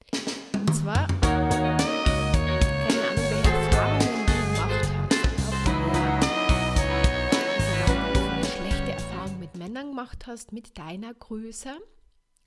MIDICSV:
0, 0, Header, 1, 8, 480
1, 0, Start_track
1, 0, Tempo, 554017
1, 1067, Time_signature, 4, 2, 24, 8
1, 8691, End_track
2, 0, Start_track
2, 0, Title_t, "Alto saxophone"
2, 0, Program_c, 0, 65
2, 1555, Note_on_c, 0, 75, 103
2, 2034, Note_on_c, 0, 73, 96
2, 2047, Note_off_c, 0, 75, 0
2, 2987, Note_off_c, 0, 73, 0
2, 2992, Note_on_c, 0, 69, 84
2, 3469, Note_on_c, 0, 68, 81
2, 3482, Note_off_c, 0, 69, 0
2, 4427, Note_off_c, 0, 68, 0
2, 5397, Note_on_c, 0, 75, 119
2, 5873, Note_on_c, 0, 73, 101
2, 5886, Note_off_c, 0, 75, 0
2, 6836, Note_on_c, 0, 71, 93
2, 6849, Note_off_c, 0, 73, 0
2, 7310, Note_off_c, 0, 71, 0
2, 7318, Note_on_c, 0, 73, 100
2, 8237, Note_off_c, 0, 73, 0
2, 8691, End_track
3, 0, Start_track
3, 0, Title_t, "Clean electric guitar"
3, 0, Program_c, 1, 27
3, 1062, Note_on_c, 1, 66, 84
3, 1070, Note_on_c, 1, 70, 88
3, 1078, Note_on_c, 1, 73, 92
3, 1169, Note_off_c, 1, 73, 0
3, 1182, Note_off_c, 1, 70, 0
3, 1225, Note_off_c, 1, 66, 0
3, 1300, Note_on_c, 1, 66, 47
3, 1309, Note_on_c, 1, 70, 53
3, 1314, Note_on_c, 1, 73, 53
3, 1419, Note_off_c, 1, 70, 0
3, 1420, Note_off_c, 1, 73, 0
3, 1423, Note_on_c, 1, 75, 60
3, 1426, Note_off_c, 1, 66, 0
3, 1430, Note_on_c, 1, 70, 52
3, 1437, Note_on_c, 1, 66, 49
3, 1551, Note_off_c, 1, 75, 0
3, 1554, Note_off_c, 1, 70, 0
3, 1558, Note_off_c, 1, 66, 0
3, 1774, Note_on_c, 1, 66, 82
3, 1783, Note_on_c, 1, 70, 86
3, 1788, Note_on_c, 1, 75, 87
3, 1897, Note_off_c, 1, 70, 0
3, 1897, Note_off_c, 1, 75, 0
3, 1941, Note_off_c, 1, 66, 0
3, 2140, Note_on_c, 1, 73, 82
3, 2147, Note_on_c, 1, 70, 73
3, 2152, Note_on_c, 1, 66, 68
3, 2252, Note_off_c, 1, 66, 0
3, 2259, Note_off_c, 1, 70, 0
3, 2261, Note_off_c, 1, 73, 0
3, 2500, Note_on_c, 1, 66, 72
3, 2508, Note_on_c, 1, 70, 78
3, 2515, Note_on_c, 1, 73, 89
3, 2611, Note_off_c, 1, 73, 0
3, 2622, Note_off_c, 1, 70, 0
3, 2664, Note_off_c, 1, 66, 0
3, 2862, Note_on_c, 1, 73, 60
3, 2871, Note_on_c, 1, 70, 52
3, 2876, Note_on_c, 1, 66, 46
3, 2971, Note_off_c, 1, 66, 0
3, 2982, Note_on_c, 1, 66, 77
3, 2985, Note_off_c, 1, 70, 0
3, 2988, Note_on_c, 1, 69, 70
3, 2990, Note_off_c, 1, 73, 0
3, 2996, Note_on_c, 1, 72, 79
3, 3094, Note_off_c, 1, 72, 0
3, 3101, Note_off_c, 1, 69, 0
3, 3145, Note_off_c, 1, 66, 0
3, 3222, Note_on_c, 1, 66, 54
3, 3230, Note_on_c, 1, 69, 59
3, 3235, Note_on_c, 1, 72, 59
3, 3337, Note_off_c, 1, 72, 0
3, 3338, Note_off_c, 1, 69, 0
3, 3340, Note_on_c, 1, 75, 62
3, 3342, Note_off_c, 1, 66, 0
3, 3348, Note_on_c, 1, 69, 59
3, 3353, Note_on_c, 1, 66, 50
3, 3469, Note_off_c, 1, 75, 0
3, 3473, Note_off_c, 1, 69, 0
3, 3475, Note_off_c, 1, 66, 0
3, 3703, Note_on_c, 1, 66, 75
3, 3709, Note_on_c, 1, 69, 82
3, 3715, Note_on_c, 1, 75, 87
3, 3820, Note_off_c, 1, 75, 0
3, 3822, Note_off_c, 1, 69, 0
3, 3865, Note_off_c, 1, 66, 0
3, 4063, Note_on_c, 1, 72, 84
3, 4071, Note_on_c, 1, 69, 67
3, 4076, Note_on_c, 1, 66, 72
3, 4175, Note_off_c, 1, 66, 0
3, 4180, Note_off_c, 1, 69, 0
3, 4184, Note_off_c, 1, 72, 0
3, 4421, Note_on_c, 1, 66, 75
3, 4428, Note_on_c, 1, 69, 87
3, 4434, Note_on_c, 1, 72, 92
3, 4530, Note_off_c, 1, 72, 0
3, 4541, Note_off_c, 1, 69, 0
3, 4584, Note_off_c, 1, 66, 0
3, 4781, Note_on_c, 1, 72, 64
3, 4787, Note_on_c, 1, 69, 56
3, 4794, Note_on_c, 1, 66, 49
3, 4896, Note_off_c, 1, 66, 0
3, 4899, Note_on_c, 1, 64, 76
3, 4904, Note_off_c, 1, 69, 0
3, 4907, Note_on_c, 1, 66, 85
3, 4909, Note_off_c, 1, 72, 0
3, 4914, Note_on_c, 1, 71, 95
3, 5007, Note_off_c, 1, 71, 0
3, 5017, Note_off_c, 1, 66, 0
3, 5063, Note_off_c, 1, 64, 0
3, 5137, Note_on_c, 1, 64, 53
3, 5144, Note_on_c, 1, 66, 56
3, 5150, Note_on_c, 1, 71, 59
3, 5254, Note_off_c, 1, 71, 0
3, 5256, Note_off_c, 1, 66, 0
3, 5257, Note_on_c, 1, 73, 61
3, 5262, Note_off_c, 1, 64, 0
3, 5266, Note_on_c, 1, 66, 63
3, 5272, Note_on_c, 1, 64, 53
3, 5387, Note_off_c, 1, 73, 0
3, 5392, Note_off_c, 1, 66, 0
3, 5394, Note_off_c, 1, 64, 0
3, 5616, Note_on_c, 1, 64, 78
3, 5624, Note_on_c, 1, 66, 84
3, 5631, Note_on_c, 1, 73, 86
3, 5734, Note_off_c, 1, 73, 0
3, 5738, Note_off_c, 1, 66, 0
3, 5781, Note_off_c, 1, 64, 0
3, 5978, Note_on_c, 1, 71, 74
3, 5987, Note_on_c, 1, 66, 80
3, 5993, Note_on_c, 1, 64, 66
3, 6092, Note_off_c, 1, 64, 0
3, 6096, Note_off_c, 1, 66, 0
3, 6101, Note_off_c, 1, 71, 0
3, 6340, Note_on_c, 1, 64, 80
3, 6346, Note_on_c, 1, 66, 74
3, 6353, Note_on_c, 1, 71, 85
3, 6446, Note_off_c, 1, 71, 0
3, 6457, Note_off_c, 1, 66, 0
3, 6503, Note_off_c, 1, 64, 0
3, 6696, Note_on_c, 1, 71, 67
3, 6702, Note_on_c, 1, 66, 58
3, 6709, Note_on_c, 1, 64, 52
3, 6816, Note_on_c, 1, 55, 78
3, 6819, Note_off_c, 1, 66, 0
3, 6821, Note_off_c, 1, 64, 0
3, 6824, Note_on_c, 1, 61, 83
3, 6826, Note_off_c, 1, 71, 0
3, 6829, Note_on_c, 1, 66, 90
3, 6929, Note_off_c, 1, 66, 0
3, 6937, Note_off_c, 1, 61, 0
3, 6981, Note_off_c, 1, 55, 0
3, 7053, Note_on_c, 1, 55, 54
3, 7061, Note_on_c, 1, 61, 62
3, 7066, Note_on_c, 1, 66, 66
3, 7172, Note_off_c, 1, 61, 0
3, 7173, Note_off_c, 1, 66, 0
3, 7176, Note_on_c, 1, 67, 61
3, 7179, Note_off_c, 1, 55, 0
3, 7182, Note_on_c, 1, 61, 57
3, 7189, Note_on_c, 1, 55, 50
3, 7306, Note_off_c, 1, 67, 0
3, 7309, Note_off_c, 1, 61, 0
3, 7313, Note_off_c, 1, 55, 0
3, 7536, Note_on_c, 1, 55, 91
3, 7545, Note_on_c, 1, 61, 90
3, 7550, Note_on_c, 1, 67, 101
3, 7659, Note_off_c, 1, 67, 0
3, 7661, Note_off_c, 1, 61, 0
3, 7701, Note_off_c, 1, 55, 0
3, 7901, Note_on_c, 1, 66, 77
3, 7907, Note_on_c, 1, 61, 71
3, 7913, Note_on_c, 1, 55, 63
3, 8016, Note_off_c, 1, 55, 0
3, 8024, Note_off_c, 1, 61, 0
3, 8026, Note_off_c, 1, 66, 0
3, 8263, Note_on_c, 1, 55, 79
3, 8270, Note_on_c, 1, 61, 76
3, 8276, Note_on_c, 1, 66, 81
3, 8375, Note_off_c, 1, 66, 0
3, 8386, Note_off_c, 1, 61, 0
3, 8425, Note_off_c, 1, 55, 0
3, 8623, Note_on_c, 1, 66, 67
3, 8630, Note_on_c, 1, 61, 58
3, 8636, Note_on_c, 1, 55, 53
3, 8691, Note_off_c, 1, 55, 0
3, 8691, Note_off_c, 1, 61, 0
3, 8691, Note_off_c, 1, 66, 0
3, 8691, End_track
4, 0, Start_track
4, 0, Title_t, "Grand piano"
4, 0, Program_c, 2, 0
4, 1057, Note_on_c, 2, 58, 74
4, 1062, Note_on_c, 2, 63, 73
4, 1063, Note_on_c, 2, 66, 77
4, 1067, Note_on_c, 2, 73, 85
4, 1211, Control_c, 2, 64, 127
4, 1283, Note_off_c, 2, 58, 0
4, 1288, Note_off_c, 2, 63, 0
4, 1291, Note_off_c, 2, 66, 0
4, 1293, Note_off_c, 2, 73, 0
4, 1296, Note_on_c, 2, 58, 79
4, 1301, Note_on_c, 2, 63, 70
4, 1304, Note_on_c, 2, 66, 70
4, 1306, Note_on_c, 2, 73, 87
4, 2208, Note_off_c, 2, 58, 0
4, 2211, Note_off_c, 2, 63, 0
4, 2212, Note_off_c, 2, 66, 0
4, 2213, Note_off_c, 2, 73, 0
4, 2979, Note_on_c, 2, 57, 68
4, 2982, Note_on_c, 2, 66, 62
4, 2985, Note_on_c, 2, 68, 62
4, 2991, Note_on_c, 2, 72, 71
4, 2995, Control_c, 2, 64, 0
4, 3140, Control_c, 2, 64, 127
4, 3209, Note_off_c, 2, 57, 0
4, 3210, Note_off_c, 2, 66, 0
4, 3212, Note_off_c, 2, 68, 0
4, 3215, Note_off_c, 2, 72, 0
4, 3222, Note_on_c, 2, 57, 63
4, 3223, Note_on_c, 2, 66, 58
4, 3227, Note_on_c, 2, 68, 64
4, 3232, Note_on_c, 2, 75, 75
4, 4130, Note_off_c, 2, 57, 0
4, 4131, Note_off_c, 2, 66, 0
4, 4133, Note_off_c, 2, 68, 0
4, 4136, Note_off_c, 2, 75, 0
4, 4901, Note_on_c, 2, 54, 87
4, 4905, Note_on_c, 2, 63, 69
4, 4908, Note_on_c, 2, 64, 75
4, 4913, Note_on_c, 2, 71, 84
4, 4916, Control_c, 2, 64, 0
4, 5066, Control_c, 2, 64, 127
4, 5130, Note_off_c, 2, 54, 0
4, 5132, Note_off_c, 2, 63, 0
4, 5133, Note_off_c, 2, 64, 0
4, 5136, Note_off_c, 2, 71, 0
4, 5143, Note_on_c, 2, 54, 78
4, 5146, Note_on_c, 2, 63, 81
4, 5148, Note_on_c, 2, 64, 69
4, 5154, Note_on_c, 2, 71, 92
4, 6051, Note_off_c, 2, 54, 0
4, 6052, Note_off_c, 2, 63, 0
4, 6053, Note_off_c, 2, 64, 0
4, 6056, Note_off_c, 2, 71, 0
4, 6813, Note_on_c, 2, 55, 71
4, 6817, Note_on_c, 2, 61, 67
4, 6818, Note_on_c, 2, 66, 60
4, 6823, Note_on_c, 2, 71, 76
4, 6836, Control_c, 2, 64, 0
4, 6998, Control_c, 2, 64, 127
4, 7041, Note_off_c, 2, 55, 0
4, 7046, Note_off_c, 2, 61, 0
4, 7048, Note_off_c, 2, 66, 0
4, 7050, Note_off_c, 2, 71, 0
4, 7054, Note_on_c, 2, 55, 71
4, 7059, Note_on_c, 2, 61, 63
4, 7063, Note_on_c, 2, 66, 63
4, 7067, Note_on_c, 2, 71, 75
4, 7966, Note_off_c, 2, 55, 0
4, 7969, Note_off_c, 2, 61, 0
4, 7971, Note_off_c, 2, 66, 0
4, 7973, Note_off_c, 2, 71, 0
4, 8691, End_track
5, 0, Start_track
5, 0, Title_t, "Accordion"
5, 0, Program_c, 3, 21
5, 4909, Note_on_c, 3, 75, 70
5, 4910, Note_on_c, 3, 52, 68
5, 4911, Note_on_c, 3, 59, 64
5, 4911, Note_on_c, 3, 66, 84
5, 6807, Note_off_c, 3, 52, 0
5, 6807, Note_off_c, 3, 75, 0
5, 6832, Note_on_c, 3, 49, 74
5, 6833, Note_on_c, 3, 55, 77
5, 8691, Note_off_c, 3, 49, 0
5, 8691, Note_off_c, 3, 55, 0
5, 8691, Note_off_c, 3, 59, 0
5, 8691, Note_off_c, 3, 66, 0
5, 8691, End_track
6, 0, Start_track
6, 0, Title_t, "Slap bass"
6, 0, Program_c, 4, 36
6, 1065, Note_on_c, 4, 39, 94
6, 1251, Note_off_c, 4, 39, 0
6, 1304, Note_on_c, 4, 39, 96
6, 1583, Note_off_c, 4, 39, 0
6, 1787, Note_on_c, 4, 37, 83
6, 2023, Note_off_c, 4, 37, 0
6, 2023, Note_on_c, 4, 39, 96
6, 2210, Note_off_c, 4, 39, 0
6, 2265, Note_on_c, 4, 37, 84
6, 2451, Note_off_c, 4, 37, 0
6, 2743, Note_on_c, 4, 31, 83
6, 2930, Note_off_c, 4, 31, 0
6, 2983, Note_on_c, 4, 32, 95
6, 3169, Note_off_c, 4, 32, 0
6, 3220, Note_on_c, 4, 32, 89
6, 3501, Note_off_c, 4, 32, 0
6, 3704, Note_on_c, 4, 30, 91
6, 3944, Note_off_c, 4, 30, 0
6, 3944, Note_on_c, 4, 32, 98
6, 4130, Note_off_c, 4, 32, 0
6, 4181, Note_on_c, 4, 30, 82
6, 4368, Note_off_c, 4, 30, 0
6, 4661, Note_on_c, 4, 36, 90
6, 4903, Note_off_c, 4, 36, 0
6, 4903, Note_on_c, 4, 37, 98
6, 5089, Note_off_c, 4, 37, 0
6, 5140, Note_on_c, 4, 37, 101
6, 5420, Note_off_c, 4, 37, 0
6, 5623, Note_on_c, 4, 35, 83
6, 5858, Note_off_c, 4, 35, 0
6, 5858, Note_on_c, 4, 37, 110
6, 6100, Note_off_c, 4, 37, 0
6, 6100, Note_on_c, 4, 35, 94
6, 6287, Note_off_c, 4, 35, 0
6, 6576, Note_on_c, 4, 32, 86
6, 6764, Note_off_c, 4, 32, 0
6, 6819, Note_on_c, 4, 33, 98
6, 7006, Note_off_c, 4, 33, 0
6, 7058, Note_on_c, 4, 33, 102
6, 7338, Note_off_c, 4, 33, 0
6, 7544, Note_on_c, 4, 31, 88
6, 7729, Note_off_c, 4, 31, 0
6, 7779, Note_on_c, 4, 33, 104
6, 7966, Note_off_c, 4, 33, 0
6, 8018, Note_on_c, 4, 31, 87
6, 8206, Note_off_c, 4, 31, 0
6, 8497, Note_on_c, 4, 32, 92
6, 8685, Note_off_c, 4, 32, 0
6, 8691, End_track
7, 0, Start_track
7, 0, Title_t, "Muted clean electric guitar strokes"
7, 1179, Note_on_c, 9, 29, 47
7, 1266, Note_off_c, 9, 29, 0
7, 1663, Note_on_c, 9, 29, 44
7, 1750, Note_off_c, 9, 29, 0
7, 1901, Note_on_c, 9, 29, 46
7, 1987, Note_off_c, 9, 29, 0
7, 2018, Note_on_c, 9, 29, 34
7, 2104, Note_off_c, 9, 29, 0
7, 2263, Note_on_c, 9, 29, 37
7, 2349, Note_off_c, 9, 29, 0
7, 2382, Note_on_c, 9, 29, 41
7, 2468, Note_off_c, 9, 29, 0
7, 2622, Note_on_c, 9, 29, 43
7, 2708, Note_off_c, 9, 29, 0
7, 2746, Note_on_c, 9, 29, 41
7, 2833, Note_off_c, 9, 29, 0
7, 3104, Note_on_c, 9, 29, 43
7, 3191, Note_off_c, 9, 29, 0
7, 3586, Note_on_c, 9, 29, 35
7, 3673, Note_off_c, 9, 29, 0
7, 3823, Note_on_c, 9, 29, 42
7, 3910, Note_off_c, 9, 29, 0
7, 3945, Note_on_c, 9, 29, 41
7, 4032, Note_off_c, 9, 29, 0
7, 4186, Note_on_c, 9, 29, 34
7, 4272, Note_off_c, 9, 29, 0
7, 4307, Note_on_c, 9, 29, 42
7, 4394, Note_off_c, 9, 29, 0
7, 4540, Note_on_c, 9, 29, 47
7, 4627, Note_off_c, 9, 29, 0
7, 4657, Note_on_c, 9, 29, 38
7, 4744, Note_off_c, 9, 29, 0
7, 5018, Note_on_c, 9, 29, 47
7, 5104, Note_off_c, 9, 29, 0
7, 5501, Note_on_c, 9, 29, 40
7, 5588, Note_off_c, 9, 29, 0
7, 5737, Note_on_c, 9, 29, 37
7, 5824, Note_off_c, 9, 29, 0
7, 5861, Note_on_c, 9, 29, 41
7, 5948, Note_off_c, 9, 29, 0
7, 6102, Note_on_c, 9, 29, 43
7, 6189, Note_off_c, 9, 29, 0
7, 6221, Note_on_c, 9, 29, 48
7, 6308, Note_off_c, 9, 29, 0
7, 6456, Note_on_c, 9, 29, 52
7, 6543, Note_off_c, 9, 29, 0
7, 6578, Note_on_c, 9, 29, 38
7, 6665, Note_off_c, 9, 29, 0
7, 6940, Note_on_c, 9, 29, 46
7, 7026, Note_off_c, 9, 29, 0
7, 7421, Note_on_c, 9, 29, 42
7, 7508, Note_off_c, 9, 29, 0
7, 7662, Note_on_c, 9, 29, 46
7, 7749, Note_off_c, 9, 29, 0
7, 7778, Note_on_c, 9, 29, 49
7, 7865, Note_off_c, 9, 29, 0
7, 8147, Note_on_c, 9, 29, 44
7, 8234, Note_off_c, 9, 29, 0
7, 8386, Note_on_c, 9, 29, 48
7, 8472, Note_off_c, 9, 29, 0
7, 8501, Note_on_c, 9, 29, 44
7, 8588, Note_off_c, 9, 29, 0
7, 8691, End_track
8, 0, Start_track
8, 0, Title_t, "Drums"
8, 112, Note_on_c, 9, 38, 59
8, 199, Note_off_c, 9, 38, 0
8, 233, Note_on_c, 9, 38, 48
8, 319, Note_off_c, 9, 38, 0
8, 467, Note_on_c, 9, 48, 63
8, 553, Note_off_c, 9, 48, 0
8, 585, Note_on_c, 9, 47, 85
8, 672, Note_off_c, 9, 47, 0
8, 824, Note_on_c, 9, 43, 96
8, 911, Note_off_c, 9, 43, 0
8, 947, Note_on_c, 9, 43, 86
8, 1034, Note_off_c, 9, 43, 0
8, 1066, Note_on_c, 9, 36, 89
8, 1066, Note_on_c, 9, 42, 79
8, 1153, Note_off_c, 9, 36, 0
8, 1153, Note_off_c, 9, 42, 0
8, 1306, Note_on_c, 9, 42, 61
8, 1393, Note_off_c, 9, 42, 0
8, 1547, Note_on_c, 9, 42, 92
8, 1552, Note_on_c, 9, 38, 93
8, 1634, Note_off_c, 9, 42, 0
8, 1638, Note_off_c, 9, 38, 0
8, 1785, Note_on_c, 9, 46, 61
8, 1787, Note_on_c, 9, 36, 82
8, 1871, Note_off_c, 9, 46, 0
8, 1874, Note_off_c, 9, 36, 0
8, 2025, Note_on_c, 9, 36, 85
8, 2026, Note_on_c, 9, 42, 87
8, 2112, Note_off_c, 9, 36, 0
8, 2113, Note_off_c, 9, 42, 0
8, 2266, Note_on_c, 9, 36, 97
8, 2267, Note_on_c, 9, 42, 64
8, 2352, Note_off_c, 9, 36, 0
8, 2354, Note_off_c, 9, 42, 0
8, 2508, Note_on_c, 9, 42, 84
8, 2509, Note_on_c, 9, 38, 106
8, 2594, Note_off_c, 9, 42, 0
8, 2596, Note_off_c, 9, 38, 0
8, 2741, Note_on_c, 9, 46, 66
8, 2827, Note_off_c, 9, 46, 0
8, 2983, Note_on_c, 9, 42, 83
8, 2984, Note_on_c, 9, 36, 99
8, 3069, Note_off_c, 9, 42, 0
8, 3071, Note_off_c, 9, 36, 0
8, 3222, Note_on_c, 9, 36, 90
8, 3225, Note_on_c, 9, 42, 65
8, 3309, Note_off_c, 9, 36, 0
8, 3312, Note_off_c, 9, 42, 0
8, 3466, Note_on_c, 9, 42, 93
8, 3471, Note_on_c, 9, 38, 101
8, 3552, Note_off_c, 9, 42, 0
8, 3557, Note_off_c, 9, 38, 0
8, 3589, Note_on_c, 9, 38, 34
8, 3675, Note_off_c, 9, 38, 0
8, 3703, Note_on_c, 9, 46, 64
8, 3705, Note_on_c, 9, 36, 79
8, 3708, Note_on_c, 9, 38, 32
8, 3790, Note_off_c, 9, 46, 0
8, 3792, Note_off_c, 9, 36, 0
8, 3794, Note_off_c, 9, 38, 0
8, 3941, Note_on_c, 9, 42, 84
8, 4028, Note_off_c, 9, 42, 0
8, 4183, Note_on_c, 9, 42, 72
8, 4270, Note_off_c, 9, 42, 0
8, 4426, Note_on_c, 9, 42, 88
8, 4428, Note_on_c, 9, 38, 102
8, 4512, Note_off_c, 9, 42, 0
8, 4514, Note_off_c, 9, 38, 0
8, 4542, Note_on_c, 9, 36, 86
8, 4629, Note_off_c, 9, 36, 0
8, 4657, Note_on_c, 9, 46, 79
8, 4743, Note_off_c, 9, 46, 0
8, 4902, Note_on_c, 9, 42, 83
8, 4903, Note_on_c, 9, 36, 99
8, 4989, Note_off_c, 9, 42, 0
8, 4990, Note_off_c, 9, 36, 0
8, 5145, Note_on_c, 9, 42, 76
8, 5231, Note_off_c, 9, 42, 0
8, 5382, Note_on_c, 9, 42, 92
8, 5387, Note_on_c, 9, 38, 106
8, 5469, Note_off_c, 9, 42, 0
8, 5474, Note_off_c, 9, 38, 0
8, 5621, Note_on_c, 9, 46, 62
8, 5624, Note_on_c, 9, 36, 85
8, 5707, Note_off_c, 9, 46, 0
8, 5711, Note_off_c, 9, 36, 0
8, 5859, Note_on_c, 9, 42, 85
8, 5860, Note_on_c, 9, 36, 78
8, 5946, Note_off_c, 9, 42, 0
8, 5947, Note_off_c, 9, 36, 0
8, 6100, Note_on_c, 9, 42, 71
8, 6101, Note_on_c, 9, 36, 98
8, 6187, Note_off_c, 9, 42, 0
8, 6188, Note_off_c, 9, 36, 0
8, 6343, Note_on_c, 9, 42, 90
8, 6345, Note_on_c, 9, 38, 107
8, 6430, Note_off_c, 9, 42, 0
8, 6432, Note_off_c, 9, 38, 0
8, 6578, Note_on_c, 9, 46, 72
8, 6665, Note_off_c, 9, 46, 0
8, 6821, Note_on_c, 9, 36, 93
8, 6821, Note_on_c, 9, 42, 78
8, 6907, Note_off_c, 9, 42, 0
8, 6908, Note_off_c, 9, 36, 0
8, 7060, Note_on_c, 9, 36, 87
8, 7060, Note_on_c, 9, 42, 72
8, 7146, Note_off_c, 9, 36, 0
8, 7147, Note_off_c, 9, 42, 0
8, 7301, Note_on_c, 9, 42, 97
8, 7306, Note_on_c, 9, 38, 100
8, 7388, Note_off_c, 9, 42, 0
8, 7393, Note_off_c, 9, 38, 0
8, 7543, Note_on_c, 9, 42, 62
8, 7545, Note_on_c, 9, 36, 81
8, 7630, Note_off_c, 9, 42, 0
8, 7631, Note_off_c, 9, 36, 0
8, 7783, Note_on_c, 9, 42, 86
8, 7869, Note_off_c, 9, 42, 0
8, 8028, Note_on_c, 9, 42, 67
8, 8115, Note_off_c, 9, 42, 0
8, 8268, Note_on_c, 9, 42, 89
8, 8269, Note_on_c, 9, 38, 121
8, 8354, Note_off_c, 9, 42, 0
8, 8356, Note_off_c, 9, 38, 0
8, 8383, Note_on_c, 9, 36, 93
8, 8470, Note_off_c, 9, 36, 0
8, 8502, Note_on_c, 9, 46, 81
8, 8589, Note_off_c, 9, 46, 0
8, 8691, End_track
0, 0, End_of_file